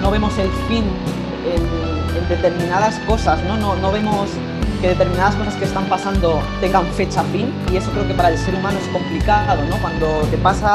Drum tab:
CC |------------------|------------------|------------------|x-----------------|
HH |x-----x-----x-----|x-----x-----x-----|x-----x-----x-----|------x-----x-----|
SD |------------o-----|------------o-----|------------o-----|------------o-----|
FT |------------------|------------------|------------------|------------------|
BD |o-----------------|o-----------------|o-----------------|o-----------------|

CC |------------------|------------------|------------------|
HH |x-----x-----x-----|x-----x-----x-----|x-----x-----x-----|
SD |------------o-----|------------o-----|------------o--o--|
FT |------------------|------------------|-----------------o|
BD |o-----------------|o-----------------|o-----------------|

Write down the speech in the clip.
no vemos el fin en, determinadas cosas, ¿no? ¿no? No vemos que determinadas cosas que están pasando tengan fecha fin y eso creo que para el ser humano es complicado, ¿no? Cuando te pasa